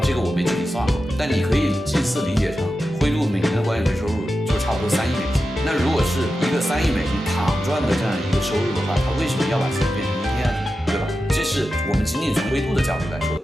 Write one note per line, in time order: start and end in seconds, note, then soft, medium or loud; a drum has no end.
0.00 0.28 F2 medium
0.00 1.49 F3 medium
0.00 0.45 G3 medium
0.00 0.66 A4 medium
0.00 0.45 C5 medium
0.00 kick medium
0.00 closed hi-hat medium
0.25 1.28 G4 medium
0.25 closed hi-hat medium
0.36 0.52 F3 medium
0.45 1.50 A3 medium
0.45 0.86 D4 medium
0.45 0.67 A4 medium
0.45 snare loud
0.45 closed hi-hat medium
0.57 0.73 F3 medium
0.67 0.88 G4 medium
0.67 1.08 A4 medium
0.67 closed hi-hat medium
0.78 1.03 C2 medium
0.87 1.49 D4 medium
0.87 1.09 B4 medium
0.87 kick loud
0.87 closed hi-hat medium
1.08 1.18 C2 medium
1.08 1.49 C3 medium
1.08 1.49 B4 medium
1.08 1.31 C5 medium
1.08 closed hi-hat medium
1.29 1.47 F#2 medium
1.29 1.41 E4 medium
1.29 1.52 A4 medium
1.29 closed hi-hat medium
1.41 1.52 G4 soft
1.52 3.00 G2 medium
1.52 1.77 G2 medium
1.52 1.94 G3 medium
1.52 1.94 F4 medium
1.52 1.73 G4 medium
1.52 2.16 B4 medium
1.52 1.93 D5 medium
1.52 kick loud
1.52 closed hi-hat medium
1.73 2.78 G4 medium
1.73 closed hi-hat medium
1.86 2.02 D2 medium
1.94 3.01 G3 medium
1.94 2.36 F4 medium
1.94 2.15 B4 medium
1.94 snare loud
1.94 closed hi-hat medium
2.07 2.14 B2 medium
2.16 2.56 B4 medium
2.16 2.36 D5 medium
2.16 closed hi-hat medium
2.27 2.43 G2 medium
2.36 2.99 F4 medium
2.36 2.58 E5 medium
2.36 kick loud
2.36 closed hi-hat medium
2.57 2.67 G2 medium
2.57 2.98 D3 medium
2.57 2.79 A4 medium
2.57 2.98 B4 medium
2.57 closed hi-hat medium
2.79 2.96 E3 medium
2.79 3.02 G4 medium
2.79 3.01 B4 medium
2.79 snare soft
2.79 closed hi-hat medium
3.01 4.48 A2 medium
3.01 3.26 A2 medium
3.01 3.42 A3 medium
3.01 3.43 C4 medium
3.01 3.21 G4 medium
3.01 3.43 C5 medium
3.01 3.64 C5 medium
3.01 kick loud
3.01 closed hi-hat medium
3.21 3.32 E4 medium
3.21 closed hi-hat medium
3.32 3.49 A2 medium
3.32 4.27 G4 soft
3.42 4.73 A3 medium
3.42 3.85 C4 medium
3.42 3.65 A4 medium
3.42 snare loud
3.42 closed hi-hat medium
3.55 3.71 A2 medium
3.64 3.86 G4 medium
3.64 4.07 D5 medium
3.64 closed hi-hat soft
3.75 4.00 E2 medium
3.85 4.92 C4 medium
3.85 4.07 B4 medium
3.85 kick loud
3.85 snare soft
3.85 closed hi-hat medium
4.06 4.16 E2 medium
4.06 4.47 E3 medium
4.06 4.49 A4 medium
4.06 4.28 C5 medium
4.06 closed hi-hat medium
4.28 4.45 A2 medium
4.28 4.52 G4 soft
4.28 4.50 A4 medium
4.28 closed hi-hat medium
4.48 4.75 C2 medium
4.48 5.34 C3 medium
4.48 4.91 C3 medium
4.48 4.93 G3 medium
4.48 4.94 C4 medium
4.48 5.13 A4 medium
4.48 4.92 D5 medium
4.48 kick medium
4.48 closed hi-hat medium
4.52 4.94 E4 medium
4.70 6.02 G4 medium
4.70 closed hi-hat medium
4.82 4.98 G2 medium
4.92 5.35 C3 medium
4.92 6.42 G3 medium
4.92 5.16 G3 medium
4.92 5.14 C4 medium
4.92 5.96 E4 medium
4.92 5.12 E4 medium
4.92 5.14 C5 medium
4.92 snare loud
4.92 closed hi-hat medium
5.04 5.12 E2 medium
5.13 5.58 G3 soft
5.13 5.56 C4 medium
5.13 5.55 E4 medium
5.13 5.96 A4 soft
5.13 5.35 D5 medium
5.13 snare soft
5.13 closed hi-hat medium
5.25 5.41 C2 medium
5.35 5.57 C3 medium
5.35 5.57 E5 medium
5.35 kick loud
5.35 closed hi-hat medium
5.56 5.65 C2 medium
5.56 5.78 D3 medium
5.56 5.78 G3 medium
5.56 5.78 C4 medium
5.56 5.79 E4 medium
5.56 5.77 A4 medium
5.56 closed hi-hat medium
5.77 5.95 E2 medium
5.77 5.97 C3 medium
5.77 5.99 E3 medium
5.77 5.99 G3 medium
5.77 5.99 C4 medium
5.77 5.99 E4 medium
5.77 5.97 C5 medium
5.77 snare soft
5.77 closed hi-hat medium
5.98 6.40 F2 medium
5.98 6.24 F2 medium
5.98 6.40 C3 medium
5.98 6.84 F3 medium
5.98 6.42 F3 medium
5.98 6.42 A3 medium
5.98 6.42 C4 medium
5.98 6.63 A4 soft
5.98 6.41 C5 medium
5.98 kick medium
5.98 closed hi-hat medium
6.20 7.70 G4 medium
6.20 closed hi-hat medium
6.31 6.47 F3 medium
6.41 6.84 F2 medium
6.41 6.84 C3 medium
6.41 6.64 F3 medium
6.41 7.46 A3 medium
6.41 6.63 A3 medium
6.41 6.61 C4 medium
6.41 7.91 D4 medium
6.41 6.63 A4 medium
6.41 snare loud
6.41 closed hi-hat medium
6.52 6.69 F3 medium
6.62 7.06 F3 medium
6.62 7.05 A3 medium
6.62 7.04 C4 medium
6.62 6.85 G4 medium
6.62 7.46 A4 medium
6.62 closed hi-hat medium
6.74 6.98 C2 medium
6.84 7.06 D3 medium
6.84 7.06 B4 medium
6.84 kick loud
6.84 closed hi-hat medium
7.05 7.14 C2 medium
7.05 7.27 E3 medium
7.05 7.26 F3 medium
7.05 7.27 A3 medium
7.05 7.28 C4 medium
7.05 7.27 C5 medium
7.05 closed hi-hat medium
7.26 7.43 F2 medium
7.26 7.47 C3 medium
7.26 7.47 F3 medium
7.26 7.49 F3 medium
7.26 7.48 A3 medium
7.26 7.48 C4 medium
7.26 7.48 A4 medium
7.26 snare soft
7.26 closed hi-hat medium
7.47 7.89 G2 medium
7.47 7.72 G2 medium
7.47 8.97 G2 medium
7.47 7.89 D3 medium
7.47 7.90 F3 medium
7.47 7.91 B3 loud
7.47 7.92 D4 medium
7.47 8.13 B4 medium
7.47 7.89 D5 medium
7.47 kick loud
7.47 closed hi-hat medium
7.69 8.78 G4 medium
7.69 closed hi-hat medium
7.80 7.97 D2 medium
7.90 8.33 G2 medium
7.90 8.33 D3 medium
7.90 8.13 F3 loud
7.90 9.39 G3 medium
7.90 8.11 B3 medium
7.90 8.10 D4 medium
7.90 8.34 F4 medium
7.90 8.11 B4 medium
7.90 snare loud
7.90 closed hi-hat medium
8.01 8.09 B2 medium
8.11 8.55 F3 medium
8.11 8.54 B3 medium
8.11 8.52 D4 medium
8.11 8.55 B4 medium
8.11 8.33 C5 medium
8.11 closed hi-hat medium
8.23 8.39 G2 medium
8.32 8.95 F4 medium
8.32 8.54 D5 medium
8.32 kick loud
8.32 closed hi-hat medium
8.53 8.63 G2 medium
8.53 8.95 D3 medium
8.53 8.75 F3 medium
8.53 8.76 B3 medium
8.53 8.76 D4 medium
8.53 8.76 G4 medium
8.53 8.95 B4 soft
8.53 closed hi-hat medium
8.75 8.92 G2 medium
8.75 8.94 D3 medium
8.75 8.96 F3 medium
8.75 8.96 B3 medium
8.75 8.97 D4 medium
8.75 9.02 G4 soft
8.75 8.95 B4 medium
8.75 closed hi-hat medium
8.95 9.21 C2 medium
8.95 9.37 C3 medium
8.95 10.04 C3 medium
8.95 9.37 G3 medium
8.95 9.39 C4 medium
8.95 9.39 E4 medium
8.95 9.38 C5 medium
8.95 kick loud
8.95 closed hi-hat medium
8.99 9.61 A4 medium
9.18 9.31 E4 soft
9.18 closed hi-hat medium
9.29 9.45 C3 medium
9.29 10.24 G4 soft
9.38 9.81 C3 medium
9.38 9.61 G3 medium
9.38 9.59 C4 medium
9.38 9.57 E4 medium
9.38 9.81 E4 medium
9.38 9.60 A4 medium
9.38 snare medium
9.38 closed hi-hat medium
9.51 9.67 C3 medium
9.59 10.03 G3 medium
9.59 10.02 C4 medium
9.59 10.00 E4 medium
9.59 9.81 G4 medium
9.59 10.03 A4 soft
9.59 closed hi-hat medium
9.72 9.96 G2 medium
9.72 9.82 D5 medium
9.81 10.23 E4 medium
9.81 10.01 B4 medium
9.81 10.26 C5 medium
9.81 kick loud
9.81 snare soft
9.81 closed hi-hat medium
10.01 10.45 G2 soft
10.01 10.12 G2 medium
10.01 10.21 G3 soft
10.01 10.23 C4 soft
10.01 10.24 E4 medium
10.01 10.43 A4 soft
10.01 10.24 C5 medium
10.01 closed hi-hat medium
10.22 10.41 C2 medium
10.22 10.43 C3 medium
10.22 10.43 G3 medium
10.22 10.44 C4 medium
10.22 10.35 E4 medium
10.22 10.45 E4 medium
10.22 10.45 A4 medium
10.22 10.44 G5 medium
10.22 closed hi-hat medium
10.35 10.46 G4 soft
10.45 10.70 G#1 medium
10.45 11.92 G#2 medium
10.45 10.66 G#4 medium
10.45 10.88 G5 medium
10.45 kick medium
10.45 crash medium
10.66 11.92 G#4 medium
10.66 10.87 G#5 medium
10.66 closed hi-hat soft
10.78 10.94 D#2 soft
10.87 11.91 G#3 medium
10.87 11.09 D#5 medium
10.87 11.30 F5 medium
10.87 snare medium
10.87 closed hi-hat medium
10.98 11.15 G#1 medium
11.08 11.30 G4 medium
11.08 11.72 G4 medium
11.08 closed hi-hat soft
11.20 11.36 G#1 medium
11.30 12.79 C4 medium
11.30 11.52 A#4 medium
11.30 11.74 D#5 medium
11.30 kick loud
11.30 closed hi-hat medium
11.51 11.60 G1 medium
11.51 11.92 D#3 soft
11.51 11.72 C5 medium
11.51 closed hi-hat medium
11.71 11.81 D#2 medium
11.71 11.92 G4 medium
11.71 12.38 C5 medium
11.71 12.15 D5 medium
11.71 closed hi-hat medium
11.94 12.10 D#2 medium
11.94 13.37 G#2 medium
11.94 kick medium
11.94 closed hi-hat medium
12.15 13.37 G#4 medium
12.15 12.36 C5 medium
12.15 closed hi-hat medium
12.25 12.34 G#1 medium
12.36 13.37 G#3 medium
12.36 12.78 D5 medium
12.36 12.58 D#5 medium
12.36 snare loud
12.36 closed hi-hat medium
12.47 12.63 C2 medium
12.58 12.79 G4 medium
12.58 13.20 G4 medium
12.58 closed hi-hat soft
12.68 13.01 C2 medium
12.78 13.37 C4 medium
12.78 13.21 D#5 medium
12.78 13.18 D#5 medium
12.78 kick loud
12.78 closed hi-hat medium
12.99 13.16 G#1 medium
12.99 13.37 D#3 medium
12.99 snare soft
12.99 closed hi-hat medium
13.21 13.37 D#2 medium
13.21 13.37 G4 soft
13.21 13.37 D5 medium
13.21 13.37 C6 medium
13.21 snare soft
13.21 closed hi-hat medium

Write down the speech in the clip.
这个我没具体算过，但你可以近似理解成。灰度每年的管理费收入就差不多三亿美金。那如果是一个三亿美金躺赚的这样一个收入的话，他为什么要把自己变成 ETF 呢？对吧？这是我们仅仅从灰度的角度来说。